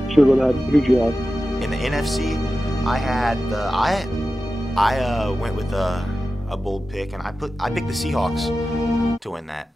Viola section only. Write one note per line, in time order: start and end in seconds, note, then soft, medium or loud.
0.00 0.50 A#3 soft
0.00 0.50 G4 soft
0.55 4.07 A#3 soft
0.55 4.07 G4 soft
4.10 6.20 A#3 soft
4.10 6.20 G4 soft
7.67 9.18 A#4 soft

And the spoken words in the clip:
Trudeau had who'd you have? In the NFC, I had the I I uh, went with a a bold pick, and I put I picked the Seahawks to win that.